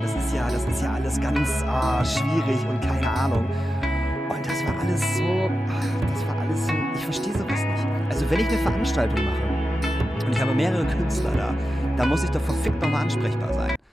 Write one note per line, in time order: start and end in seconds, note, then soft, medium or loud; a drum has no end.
0.00 0.13 A2 medium
0.00 9.11 C#3 medium
0.00 3.78 A3 medium
0.00 0.15 C#4 loud
0.00 0.14 E4 medium
0.00 1.13 E4 medium
0.00 0.49 F#4 medium
0.00 1.48 G#4 medium
0.00 0.12 A4 loud
0.00 13.76 G#5 medium
0.15 0.69 B1 medium
0.15 0.47 C#4 loud
0.49 0.79 F#4 medium
0.49 tambourine medium
0.67 2.12 C#2 medium
0.67 low conga medium
0.82 1.14 C#4 loud
1.15 1.36 C#4 medium
1.15 3.79 E5 medium
1.36 1.65 B4 medium
1.48 1.69 G#4 medium
1.82 2.14 E4 medium
1.82 tambourine medium
2.00 low conga medium
2.15 2.79 A2 medium
2.15 2.47 C#4 loud
2.15 2.62 C#5 medium
2.49 2.79 F#4 medium
2.82 3.12 D#2 loud
2.82 3.14 C#4 loud
3.03 3.71 E5 medium
3.15 3.79 F#2 medium
3.15 3.36 C#4 medium
3.15 tambourine medium
3.35 low conga medium
3.49 3.69 G#4 medium
3.82 4.12 C#2 loud
3.82 13.76 E3 loud
3.82 9.11 B3 medium
3.82 4.03 C#4 medium
3.82 4.43 E4 loud
4.15 4.36 G#4 medium
4.49 4.81 E4 medium
4.49 4.96 E4 medium
4.49 tambourine medium
4.67 low conga medium
4.82 6.79 G#2 medium
4.82 5.14 C#4 loud
5.02 5.45 E4 loud
5.15 5.46 F#4 medium
5.49 5.81 C#4 loud
5.82 6.03 C#4 medium
5.82 tambourine medium
6.02 low conga medium
6.16 6.36 G#4 medium
6.49 6.81 E4 medium
6.69 6.98 F#4 medium
6.82 7.14 C#4 loud
7.16 7.46 F#4 medium
7.16 tambourine medium
7.34 low conga medium
7.49 8.13 G#2 medium
7.49 7.81 C#4 loud
7.49 7.95 D#4 medium
7.82 8.03 C#4 medium
8.16 8.79 B1 medium
8.16 8.36 G#4 medium
8.35 9.04 E4 loud
8.49 8.80 E4 medium
8.49 tambourine medium
8.68 low conga medium
8.82 10.13 C#2 medium
8.82 9.14 C#4 loud
9.16 13.76 C#3 medium
9.16 11.80 A3 medium
9.16 9.46 F#4 medium
9.16 9.77 A4 loud
9.49 9.81 C#4 loud
9.82 10.03 C#4 medium
9.82 10.29 A4 loud
9.82 tambourine medium
10.00 low conga medium
10.16 10.79 A2 medium
10.16 10.36 G#4 medium
10.36 10.79 A4 loud
10.49 10.81 E4 medium
10.82 11.37 B1 medium
10.82 11.14 C#4 loud
11.15 11.46 F#4 medium
11.15 tambourine medium
11.34 12.80 C#2 medium
11.34 low conga medium
11.49 11.81 C#4 loud
11.82 13.76 B3 medium
11.82 12.03 C#4 medium
12.03 12.32 B4 medium
12.15 12.36 G#4 medium
12.48 12.80 E4 medium
12.48 tambourine medium
12.68 low conga medium
12.82 13.46 A2 medium
12.82 13.14 C#4 loud
12.82 13.29 G#4 medium
13.15 13.46 F#4 medium
13.48 13.76 B1 medium
13.48 13.76 C#5 medium
13.69 13.76 E4 loud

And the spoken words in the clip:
Das ist ja, das ist ja alles ganz ah, schwierig und keine Ahnung. Und das war alles so, ah, das war alles so, ich verstehe sowas nicht. Also wenn ich eine Veranstaltung mache und ich habe mehrere Künstler da, da muss ich doch verfickt nochmal ansprechbar sein.